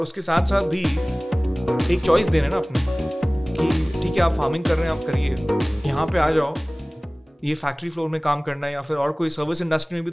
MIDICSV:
0, 0, Header, 1, 5, 480
1, 0, Start_track
1, 0, Key_signature, 5, "major"
1, 0, Tempo, 476190
1, 372, Time_signature, 4, 2, 24, 8
1, 10121, End_track
2, 0, Start_track
2, 0, Title_t, "Reed electric piano"
2, 0, Program_c, 0, 4
2, 607, Note_on_c, 0, 61, 78
2, 610, Note_on_c, 0, 63, 72
2, 613, Note_on_c, 0, 66, 74
2, 616, Note_on_c, 0, 70, 85
2, 715, Note_off_c, 0, 61, 0
2, 717, Note_off_c, 0, 63, 0
2, 718, Note_off_c, 0, 66, 0
2, 720, Note_off_c, 0, 70, 0
2, 970, Note_on_c, 0, 61, 93
2, 973, Note_on_c, 0, 63, 85
2, 976, Note_on_c, 0, 66, 85
2, 979, Note_on_c, 0, 71, 102
2, 1302, Note_off_c, 0, 61, 0
2, 1303, Note_off_c, 0, 63, 0
2, 1304, Note_off_c, 0, 66, 0
2, 1306, Note_off_c, 0, 71, 0
2, 1324, Note_on_c, 0, 61, 77
2, 1329, Note_on_c, 0, 63, 68
2, 1331, Note_on_c, 0, 66, 68
2, 1333, Note_on_c, 0, 70, 83
2, 1662, Note_off_c, 0, 61, 0
2, 1664, Note_off_c, 0, 63, 0
2, 1666, Note_off_c, 0, 66, 0
2, 1667, Note_off_c, 0, 70, 0
2, 1689, Note_on_c, 0, 61, 99
2, 1692, Note_on_c, 0, 63, 92
2, 1694, Note_on_c, 0, 66, 87
2, 1696, Note_on_c, 0, 70, 100
2, 1792, Note_off_c, 0, 61, 0
2, 1794, Note_off_c, 0, 63, 0
2, 1795, Note_off_c, 0, 66, 0
2, 1796, Note_off_c, 0, 70, 0
2, 2048, Note_on_c, 0, 61, 75
2, 2051, Note_on_c, 0, 63, 71
2, 2053, Note_on_c, 0, 66, 70
2, 2056, Note_on_c, 0, 70, 85
2, 2502, Note_off_c, 0, 61, 0
2, 2504, Note_off_c, 0, 63, 0
2, 2505, Note_off_c, 0, 66, 0
2, 2506, Note_off_c, 0, 70, 0
2, 2527, Note_on_c, 0, 61, 77
2, 2528, Note_on_c, 0, 63, 71
2, 2532, Note_on_c, 0, 66, 74
2, 2537, Note_on_c, 0, 70, 91
2, 2635, Note_off_c, 0, 61, 0
2, 2636, Note_off_c, 0, 63, 0
2, 2638, Note_off_c, 0, 66, 0
2, 2640, Note_off_c, 0, 70, 0
2, 2889, Note_on_c, 0, 61, 92
2, 2891, Note_on_c, 0, 63, 85
2, 2895, Note_on_c, 0, 66, 83
2, 2899, Note_on_c, 0, 73, 101
2, 3221, Note_off_c, 0, 61, 0
2, 3222, Note_off_c, 0, 63, 0
2, 3224, Note_off_c, 0, 66, 0
2, 3226, Note_off_c, 0, 73, 0
2, 3248, Note_on_c, 0, 61, 80
2, 3249, Note_on_c, 0, 63, 73
2, 3252, Note_on_c, 0, 66, 71
2, 3255, Note_on_c, 0, 70, 84
2, 3584, Note_off_c, 0, 61, 0
2, 3585, Note_off_c, 0, 63, 0
2, 3586, Note_off_c, 0, 66, 0
2, 3587, Note_off_c, 0, 70, 0
2, 3611, Note_on_c, 0, 61, 93
2, 3612, Note_on_c, 0, 63, 89
2, 3615, Note_on_c, 0, 66, 91
2, 3619, Note_on_c, 0, 70, 104
2, 3713, Note_off_c, 0, 61, 0
2, 3714, Note_off_c, 0, 63, 0
2, 3715, Note_off_c, 0, 66, 0
2, 3717, Note_off_c, 0, 70, 0
2, 3969, Note_on_c, 0, 59, 78
2, 3973, Note_on_c, 0, 63, 72
2, 3974, Note_on_c, 0, 66, 69
2, 3977, Note_on_c, 0, 70, 83
2, 4423, Note_off_c, 0, 59, 0
2, 4425, Note_off_c, 0, 63, 0
2, 4425, Note_off_c, 0, 66, 0
2, 4427, Note_off_c, 0, 70, 0
2, 4448, Note_on_c, 0, 59, 84
2, 4450, Note_on_c, 0, 63, 74
2, 4452, Note_on_c, 0, 66, 75
2, 4456, Note_on_c, 0, 70, 89
2, 4556, Note_off_c, 0, 59, 0
2, 4557, Note_off_c, 0, 63, 0
2, 4558, Note_off_c, 0, 66, 0
2, 4560, Note_off_c, 0, 70, 0
2, 4811, Note_on_c, 0, 59, 87
2, 4815, Note_on_c, 0, 63, 84
2, 4816, Note_on_c, 0, 66, 85
2, 4820, Note_on_c, 0, 71, 103
2, 5142, Note_off_c, 0, 59, 0
2, 5144, Note_off_c, 0, 63, 0
2, 5145, Note_off_c, 0, 66, 0
2, 5146, Note_off_c, 0, 71, 0
2, 5171, Note_on_c, 0, 59, 80
2, 5172, Note_on_c, 0, 63, 75
2, 5176, Note_on_c, 0, 66, 71
2, 5179, Note_on_c, 0, 70, 86
2, 5506, Note_off_c, 0, 59, 0
2, 5506, Note_off_c, 0, 63, 0
2, 5508, Note_off_c, 0, 66, 0
2, 5509, Note_off_c, 0, 70, 0
2, 5530, Note_on_c, 0, 59, 93
2, 5532, Note_on_c, 0, 63, 88
2, 5535, Note_on_c, 0, 66, 95
2, 5537, Note_on_c, 0, 70, 111
2, 5633, Note_off_c, 0, 59, 0
2, 5634, Note_off_c, 0, 63, 0
2, 5635, Note_off_c, 0, 66, 0
2, 5636, Note_off_c, 0, 70, 0
2, 5885, Note_on_c, 0, 59, 77
2, 5889, Note_on_c, 0, 63, 70
2, 5891, Note_on_c, 0, 64, 76
2, 5894, Note_on_c, 0, 68, 91
2, 6341, Note_off_c, 0, 59, 0
2, 6343, Note_off_c, 0, 63, 0
2, 6344, Note_off_c, 0, 64, 0
2, 6345, Note_off_c, 0, 68, 0
2, 6364, Note_on_c, 0, 59, 84
2, 6368, Note_on_c, 0, 63, 72
2, 6370, Note_on_c, 0, 64, 75
2, 6372, Note_on_c, 0, 68, 88
2, 6474, Note_off_c, 0, 59, 0
2, 6476, Note_off_c, 0, 63, 0
2, 6477, Note_off_c, 0, 64, 0
2, 6478, Note_off_c, 0, 68, 0
2, 6728, Note_on_c, 0, 59, 94
2, 6732, Note_on_c, 0, 63, 80
2, 6734, Note_on_c, 0, 64, 86
2, 6736, Note_on_c, 0, 70, 102
2, 7060, Note_off_c, 0, 59, 0
2, 7063, Note_off_c, 0, 63, 0
2, 7064, Note_off_c, 0, 64, 0
2, 7065, Note_off_c, 0, 70, 0
2, 7089, Note_on_c, 0, 59, 80
2, 7090, Note_on_c, 0, 63, 73
2, 7093, Note_on_c, 0, 64, 70
2, 7096, Note_on_c, 0, 68, 84
2, 7307, Note_off_c, 0, 59, 0
2, 7308, Note_off_c, 0, 63, 0
2, 7310, Note_off_c, 0, 64, 0
2, 7311, Note_off_c, 0, 68, 0
2, 7325, Note_on_c, 0, 59, 83
2, 7329, Note_on_c, 0, 63, 70
2, 7330, Note_on_c, 0, 64, 72
2, 7334, Note_on_c, 0, 66, 90
2, 7663, Note_off_c, 0, 59, 0
2, 7665, Note_off_c, 0, 63, 0
2, 7665, Note_off_c, 0, 64, 0
2, 7667, Note_off_c, 0, 66, 0
2, 7689, Note_on_c, 0, 59, 98
2, 7693, Note_on_c, 0, 63, 83
2, 7696, Note_on_c, 0, 64, 86
2, 7697, Note_on_c, 0, 70, 102
2, 7854, Note_off_c, 0, 59, 0
2, 7857, Note_off_c, 0, 63, 0
2, 7858, Note_off_c, 0, 64, 0
2, 7858, Note_off_c, 0, 70, 0
2, 10121, End_track
3, 0, Start_track
3, 0, Title_t, "Fingered electric bass"
3, 0, Program_c, 1, 33
3, 375, Note_on_c, 1, 35, 95
3, 448, Note_off_c, 1, 35, 0
3, 493, Note_on_c, 1, 47, 94
3, 565, Note_off_c, 1, 47, 0
3, 1088, Note_on_c, 1, 35, 84
3, 1164, Note_off_c, 1, 35, 0
3, 1453, Note_on_c, 1, 42, 82
3, 1525, Note_off_c, 1, 42, 0
3, 1570, Note_on_c, 1, 35, 80
3, 1645, Note_off_c, 1, 35, 0
3, 1691, Note_on_c, 1, 47, 103
3, 1976, Note_off_c, 1, 47, 0
3, 2048, Note_on_c, 1, 39, 104
3, 2198, Note_off_c, 1, 39, 0
3, 2295, Note_on_c, 1, 39, 97
3, 2368, Note_off_c, 1, 39, 0
3, 2415, Note_on_c, 1, 34, 94
3, 2486, Note_off_c, 1, 34, 0
3, 3012, Note_on_c, 1, 39, 90
3, 3086, Note_off_c, 1, 39, 0
3, 3255, Note_on_c, 1, 37, 92
3, 3401, Note_off_c, 1, 37, 0
3, 3489, Note_on_c, 1, 34, 98
3, 3565, Note_off_c, 1, 34, 0
3, 3612, Note_on_c, 1, 39, 112
3, 3897, Note_off_c, 1, 39, 0
3, 3970, Note_on_c, 1, 32, 97
3, 4118, Note_off_c, 1, 32, 0
3, 4214, Note_on_c, 1, 32, 98
3, 4288, Note_off_c, 1, 32, 0
3, 4336, Note_on_c, 1, 44, 97
3, 4406, Note_off_c, 1, 44, 0
3, 4930, Note_on_c, 1, 32, 88
3, 5005, Note_off_c, 1, 32, 0
3, 5298, Note_on_c, 1, 42, 81
3, 5367, Note_off_c, 1, 42, 0
3, 5412, Note_on_c, 1, 32, 86
3, 5487, Note_off_c, 1, 32, 0
3, 5530, Note_on_c, 1, 44, 105
3, 5816, Note_off_c, 1, 44, 0
3, 5887, Note_on_c, 1, 30, 104
3, 6037, Note_off_c, 1, 30, 0
3, 6132, Note_on_c, 1, 37, 95
3, 6207, Note_off_c, 1, 37, 0
3, 6248, Note_on_c, 1, 49, 98
3, 6322, Note_off_c, 1, 49, 0
3, 6848, Note_on_c, 1, 37, 90
3, 6924, Note_off_c, 1, 37, 0
3, 7089, Note_on_c, 1, 47, 98
3, 7238, Note_off_c, 1, 47, 0
3, 7326, Note_on_c, 1, 49, 105
3, 7404, Note_off_c, 1, 49, 0
3, 7448, Note_on_c, 1, 37, 103
3, 7687, Note_off_c, 1, 37, 0
3, 7693, Note_on_c, 1, 49, 83
3, 7765, Note_off_c, 1, 49, 0
3, 7806, Note_on_c, 1, 42, 89
3, 7884, Note_off_c, 1, 42, 0
3, 7934, Note_on_c, 1, 49, 94
3, 8005, Note_off_c, 1, 49, 0
3, 10121, End_track
4, 0, Start_track
4, 0, Title_t, "Muted fingered electric bass strokes"
4, 1334, Note_on_c, 9, 29, 41
4, 1435, Note_off_c, 9, 29, 0
4, 5174, Note_on_c, 9, 29, 44
4, 5275, Note_off_c, 9, 29, 0
4, 10121, End_track
5, 0, Start_track
5, 0, Title_t, "Drums"
5, 372, Note_on_c, 9, 42, 56
5, 373, Note_on_c, 9, 54, 35
5, 374, Note_on_c, 9, 36, 121
5, 473, Note_off_c, 9, 42, 0
5, 474, Note_off_c, 9, 54, 0
5, 475, Note_off_c, 9, 36, 0
5, 495, Note_on_c, 9, 42, 29
5, 596, Note_off_c, 9, 42, 0
5, 609, Note_on_c, 9, 46, 108
5, 611, Note_on_c, 9, 54, 78
5, 710, Note_off_c, 9, 46, 0
5, 711, Note_off_c, 9, 54, 0
5, 733, Note_on_c, 9, 42, 58
5, 734, Note_on_c, 9, 54, 45
5, 834, Note_off_c, 9, 42, 0
5, 835, Note_off_c, 9, 54, 0
5, 851, Note_on_c, 9, 38, 127
5, 852, Note_on_c, 9, 42, 56
5, 854, Note_on_c, 9, 36, 121
5, 952, Note_off_c, 9, 38, 0
5, 953, Note_off_c, 9, 42, 0
5, 955, Note_off_c, 9, 36, 0
5, 976, Note_on_c, 9, 42, 29
5, 1076, Note_off_c, 9, 42, 0
5, 1093, Note_on_c, 9, 46, 110
5, 1094, Note_on_c, 9, 54, 79
5, 1194, Note_off_c, 9, 46, 0
5, 1195, Note_off_c, 9, 54, 0
5, 1215, Note_on_c, 9, 42, 60
5, 1216, Note_on_c, 9, 54, 47
5, 1316, Note_off_c, 9, 42, 0
5, 1317, Note_off_c, 9, 54, 0
5, 1330, Note_on_c, 9, 42, 57
5, 1331, Note_on_c, 9, 54, 37
5, 1335, Note_on_c, 9, 36, 123
5, 1431, Note_off_c, 9, 42, 0
5, 1432, Note_off_c, 9, 54, 0
5, 1436, Note_off_c, 9, 36, 0
5, 1455, Note_on_c, 9, 42, 29
5, 1555, Note_off_c, 9, 42, 0
5, 1571, Note_on_c, 9, 46, 107
5, 1572, Note_on_c, 9, 54, 84
5, 1672, Note_off_c, 9, 46, 0
5, 1673, Note_off_c, 9, 54, 0
5, 1694, Note_on_c, 9, 42, 56
5, 1696, Note_on_c, 9, 54, 46
5, 1795, Note_off_c, 9, 42, 0
5, 1796, Note_off_c, 9, 54, 0
5, 1810, Note_on_c, 9, 38, 118
5, 1812, Note_on_c, 9, 42, 55
5, 1816, Note_on_c, 9, 36, 117
5, 1911, Note_off_c, 9, 38, 0
5, 1912, Note_off_c, 9, 42, 0
5, 1916, Note_off_c, 9, 36, 0
5, 1935, Note_on_c, 9, 42, 28
5, 2035, Note_off_c, 9, 42, 0
5, 2050, Note_on_c, 9, 46, 106
5, 2051, Note_on_c, 9, 54, 79
5, 2151, Note_off_c, 9, 46, 0
5, 2152, Note_off_c, 9, 54, 0
5, 2176, Note_on_c, 9, 42, 63
5, 2177, Note_on_c, 9, 54, 50
5, 2277, Note_off_c, 9, 42, 0
5, 2278, Note_off_c, 9, 54, 0
5, 2291, Note_on_c, 9, 42, 54
5, 2292, Note_on_c, 9, 54, 34
5, 2296, Note_on_c, 9, 36, 126
5, 2392, Note_off_c, 9, 42, 0
5, 2393, Note_off_c, 9, 54, 0
5, 2397, Note_off_c, 9, 36, 0
5, 2416, Note_on_c, 9, 42, 27
5, 2516, Note_off_c, 9, 42, 0
5, 2531, Note_on_c, 9, 46, 113
5, 2532, Note_on_c, 9, 54, 79
5, 2632, Note_off_c, 9, 46, 0
5, 2633, Note_off_c, 9, 54, 0
5, 2657, Note_on_c, 9, 42, 57
5, 2658, Note_on_c, 9, 54, 46
5, 2758, Note_off_c, 9, 42, 0
5, 2759, Note_off_c, 9, 54, 0
5, 2772, Note_on_c, 9, 38, 127
5, 2773, Note_on_c, 9, 42, 52
5, 2775, Note_on_c, 9, 36, 127
5, 2775, Note_on_c, 9, 54, 34
5, 2873, Note_off_c, 9, 38, 0
5, 2874, Note_off_c, 9, 42, 0
5, 2875, Note_off_c, 9, 54, 0
5, 2876, Note_off_c, 9, 36, 0
5, 2896, Note_on_c, 9, 42, 29
5, 2997, Note_off_c, 9, 42, 0
5, 3013, Note_on_c, 9, 46, 109
5, 3014, Note_on_c, 9, 54, 80
5, 3113, Note_off_c, 9, 46, 0
5, 3115, Note_off_c, 9, 54, 0
5, 3136, Note_on_c, 9, 42, 58
5, 3138, Note_on_c, 9, 54, 47
5, 3237, Note_off_c, 9, 42, 0
5, 3238, Note_off_c, 9, 54, 0
5, 3254, Note_on_c, 9, 36, 125
5, 3255, Note_on_c, 9, 42, 55
5, 3256, Note_on_c, 9, 54, 35
5, 3355, Note_off_c, 9, 36, 0
5, 3356, Note_off_c, 9, 42, 0
5, 3357, Note_off_c, 9, 54, 0
5, 3377, Note_on_c, 9, 42, 28
5, 3478, Note_off_c, 9, 42, 0
5, 3492, Note_on_c, 9, 46, 112
5, 3493, Note_on_c, 9, 54, 79
5, 3592, Note_off_c, 9, 46, 0
5, 3594, Note_off_c, 9, 54, 0
5, 3615, Note_on_c, 9, 42, 54
5, 3617, Note_on_c, 9, 54, 44
5, 3716, Note_off_c, 9, 42, 0
5, 3717, Note_off_c, 9, 54, 0
5, 3732, Note_on_c, 9, 38, 123
5, 3734, Note_on_c, 9, 36, 126
5, 3734, Note_on_c, 9, 42, 53
5, 3735, Note_on_c, 9, 54, 34
5, 3833, Note_off_c, 9, 38, 0
5, 3834, Note_off_c, 9, 42, 0
5, 3835, Note_off_c, 9, 36, 0
5, 3836, Note_off_c, 9, 54, 0
5, 3857, Note_on_c, 9, 42, 28
5, 3957, Note_off_c, 9, 42, 0
5, 3973, Note_on_c, 9, 46, 114
5, 3974, Note_on_c, 9, 54, 78
5, 4073, Note_off_c, 9, 46, 0
5, 4075, Note_off_c, 9, 54, 0
5, 4095, Note_on_c, 9, 42, 60
5, 4096, Note_on_c, 9, 54, 48
5, 4196, Note_off_c, 9, 42, 0
5, 4197, Note_off_c, 9, 54, 0
5, 4213, Note_on_c, 9, 42, 52
5, 4215, Note_on_c, 9, 36, 127
5, 4215, Note_on_c, 9, 54, 33
5, 4314, Note_off_c, 9, 42, 0
5, 4315, Note_off_c, 9, 36, 0
5, 4315, Note_off_c, 9, 54, 0
5, 4338, Note_on_c, 9, 42, 28
5, 4439, Note_off_c, 9, 42, 0
5, 4451, Note_on_c, 9, 46, 112
5, 4452, Note_on_c, 9, 54, 76
5, 4552, Note_off_c, 9, 46, 0
5, 4553, Note_off_c, 9, 54, 0
5, 4575, Note_on_c, 9, 42, 53
5, 4576, Note_on_c, 9, 54, 47
5, 4676, Note_off_c, 9, 42, 0
5, 4677, Note_off_c, 9, 54, 0
5, 4689, Note_on_c, 9, 38, 124
5, 4690, Note_on_c, 9, 42, 53
5, 4692, Note_on_c, 9, 54, 32
5, 4695, Note_on_c, 9, 36, 127
5, 4790, Note_off_c, 9, 38, 0
5, 4791, Note_off_c, 9, 42, 0
5, 4792, Note_off_c, 9, 54, 0
5, 4796, Note_off_c, 9, 36, 0
5, 4814, Note_on_c, 9, 42, 28
5, 4915, Note_off_c, 9, 42, 0
5, 4930, Note_on_c, 9, 46, 118
5, 4931, Note_on_c, 9, 54, 78
5, 5031, Note_off_c, 9, 46, 0
5, 5032, Note_off_c, 9, 54, 0
5, 5054, Note_on_c, 9, 42, 52
5, 5055, Note_on_c, 9, 54, 45
5, 5155, Note_off_c, 9, 42, 0
5, 5156, Note_off_c, 9, 54, 0
5, 5171, Note_on_c, 9, 42, 52
5, 5172, Note_on_c, 9, 54, 34
5, 5175, Note_on_c, 9, 36, 127
5, 5272, Note_off_c, 9, 42, 0
5, 5273, Note_off_c, 9, 54, 0
5, 5276, Note_off_c, 9, 36, 0
5, 5295, Note_on_c, 9, 42, 28
5, 5395, Note_off_c, 9, 42, 0
5, 5411, Note_on_c, 9, 46, 118
5, 5412, Note_on_c, 9, 54, 78
5, 5511, Note_off_c, 9, 46, 0
5, 5512, Note_off_c, 9, 54, 0
5, 5533, Note_on_c, 9, 42, 51
5, 5534, Note_on_c, 9, 54, 43
5, 5634, Note_off_c, 9, 42, 0
5, 5635, Note_off_c, 9, 54, 0
5, 5648, Note_on_c, 9, 38, 127
5, 5650, Note_on_c, 9, 42, 51
5, 5651, Note_on_c, 9, 54, 31
5, 5653, Note_on_c, 9, 36, 122
5, 5749, Note_off_c, 9, 38, 0
5, 5750, Note_off_c, 9, 42, 0
5, 5752, Note_off_c, 9, 54, 0
5, 5754, Note_off_c, 9, 36, 0
5, 5772, Note_on_c, 9, 42, 25
5, 5873, Note_off_c, 9, 42, 0
5, 5888, Note_on_c, 9, 46, 121
5, 5890, Note_on_c, 9, 54, 78
5, 5989, Note_off_c, 9, 46, 0
5, 5990, Note_off_c, 9, 54, 0
5, 6012, Note_on_c, 9, 42, 53
5, 6013, Note_on_c, 9, 54, 47
5, 6112, Note_off_c, 9, 42, 0
5, 6114, Note_off_c, 9, 54, 0
5, 6129, Note_on_c, 9, 42, 52
5, 6130, Note_on_c, 9, 54, 34
5, 6132, Note_on_c, 9, 36, 119
5, 6230, Note_off_c, 9, 42, 0
5, 6231, Note_off_c, 9, 54, 0
5, 6233, Note_off_c, 9, 36, 0
5, 6251, Note_on_c, 9, 42, 27
5, 6352, Note_off_c, 9, 42, 0
5, 6366, Note_on_c, 9, 46, 110
5, 6368, Note_on_c, 9, 54, 79
5, 6467, Note_off_c, 9, 46, 0
5, 6468, Note_off_c, 9, 54, 0
5, 6491, Note_on_c, 9, 42, 50
5, 6493, Note_on_c, 9, 54, 44
5, 6592, Note_off_c, 9, 42, 0
5, 6593, Note_off_c, 9, 54, 0
5, 6606, Note_on_c, 9, 38, 121
5, 6608, Note_on_c, 9, 42, 52
5, 6609, Note_on_c, 9, 54, 34
5, 6612, Note_on_c, 9, 36, 125
5, 6707, Note_off_c, 9, 38, 0
5, 6709, Note_off_c, 9, 42, 0
5, 6710, Note_off_c, 9, 54, 0
5, 6713, Note_off_c, 9, 36, 0
5, 6731, Note_on_c, 9, 42, 26
5, 6831, Note_off_c, 9, 42, 0
5, 6846, Note_on_c, 9, 46, 117
5, 6848, Note_on_c, 9, 54, 76
5, 6947, Note_off_c, 9, 46, 0
5, 6948, Note_off_c, 9, 54, 0
5, 6969, Note_on_c, 9, 42, 55
5, 6970, Note_on_c, 9, 54, 48
5, 7070, Note_off_c, 9, 42, 0
5, 7071, Note_off_c, 9, 54, 0
5, 7085, Note_on_c, 9, 42, 51
5, 7086, Note_on_c, 9, 54, 35
5, 7091, Note_on_c, 9, 36, 127
5, 7186, Note_off_c, 9, 42, 0
5, 7187, Note_off_c, 9, 54, 0
5, 7192, Note_off_c, 9, 36, 0
5, 7208, Note_on_c, 9, 42, 26
5, 7309, Note_off_c, 9, 42, 0
5, 7325, Note_on_c, 9, 46, 116
5, 7326, Note_on_c, 9, 54, 77
5, 7425, Note_off_c, 9, 46, 0
5, 7427, Note_off_c, 9, 54, 0
5, 7450, Note_on_c, 9, 42, 51
5, 7451, Note_on_c, 9, 54, 43
5, 7551, Note_off_c, 9, 42, 0
5, 7552, Note_off_c, 9, 54, 0
5, 7566, Note_on_c, 9, 38, 123
5, 7568, Note_on_c, 9, 42, 48
5, 7569, Note_on_c, 9, 54, 33
5, 7572, Note_on_c, 9, 36, 124
5, 7667, Note_off_c, 9, 38, 0
5, 7668, Note_off_c, 9, 42, 0
5, 7670, Note_off_c, 9, 54, 0
5, 7672, Note_off_c, 9, 36, 0
5, 7690, Note_on_c, 9, 42, 27
5, 7790, Note_off_c, 9, 42, 0
5, 7805, Note_on_c, 9, 46, 110
5, 7806, Note_on_c, 9, 54, 82
5, 7906, Note_off_c, 9, 46, 0
5, 7907, Note_off_c, 9, 54, 0
5, 7931, Note_on_c, 9, 42, 56
5, 7932, Note_on_c, 9, 54, 46
5, 8031, Note_off_c, 9, 42, 0
5, 8033, Note_off_c, 9, 54, 0
5, 10121, End_track
0, 0, End_of_file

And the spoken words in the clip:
उसके साथ साथ भी एक चॉइस दे रहे हैं ना अपने कि ठीक है आप फ़ार्मिंग कर रहे हैं आप करिए। यहाँ पे आ जाओ ये फैक्ट्री फ्लोर में काम करना है या फिर और कोई सर्विस इंडस्ट्री में भी